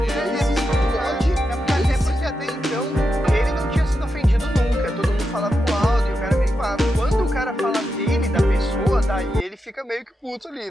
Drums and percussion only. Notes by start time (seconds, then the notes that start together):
0.09 snare, closed hi-hat, shaker
0.26 shaker
0.41 high timbale, shaker
0.57 snare, high timbale, shaker
0.73 kick, closed hi-hat, shaker
0.89 shaker
1.04 shaker
1.20 kick, shaker
1.36 closed hi-hat, shaker
1.52 shaker
1.68 snare, shaker
1.84 kick, shaker
2.01 closed hi-hat, shaker
2.17 shaker
2.48 cross-stick, shaker
2.64 snare, closed hi-hat, shaker
2.81 shaker
2.97 shaker
3.12 shaker
3.28 kick, closed hi-hat, shaker
3.44 shaker
3.60 shaker
3.75 kick, shaker
3.92 closed hi-hat, shaker
4.07 shaker
4.24 kick, shaker
4.40 shaker
4.56 kick, closed hi-hat, shaker
4.72 shaker
4.87 shaker
5.04 kick, cross-stick, shaker
5.20 snare, closed hi-hat, shaker
5.37 shaker
5.52 high timbale, shaker
5.68 snare, high timbale, shaker
5.84 kick, closed hi-hat, shaker
6.00 shaker
6.15 shaker
6.31 kick, shaker
6.47 closed hi-hat, shaker
6.63 shaker
6.79 snare, shaker
6.95 kick, shaker
7.11 closed hi-hat, shaker
7.28 shaker
7.59 cross-stick, shaker
7.75 snare, closed hi-hat, shaker
7.92 shaker
8.07 shaker
8.23 shaker
8.39 kick, closed hi-hat, shaker
8.55 shaker
8.71 shaker
8.86 kick, shaker
9.02 closed hi-hat, shaker
9.18 shaker
9.35 shaker